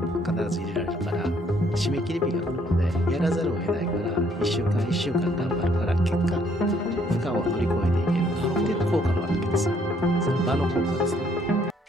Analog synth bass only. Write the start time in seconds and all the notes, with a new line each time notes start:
0.03 F2
0.27 F3
0.76 G#3
1.00 G#2
1.25 F2
1.49 G#2
1.73 G#2
2.22 F3
2.46 C3
2.71 F2
2.95 F2
3.20 F3
3.68 G#3
3.93 G#2
4.17 F2
4.42 G#2
4.66 G#2
5.15 F3
5.39 C3
5.63 F2
5.88 F2
6.12 F3
6.61 G#3
6.85 A#2
7.10 A#2
7.34 C4
7.59 F2
7.83 F2
8.07 F3
8.56 G#3
8.80 G#2
9.05 F2
9.29 G#2
9.53 G#2
10.02 F3
10.27 C3
10.51 F2
10.76 F2
11.00 F3
11.49 G#3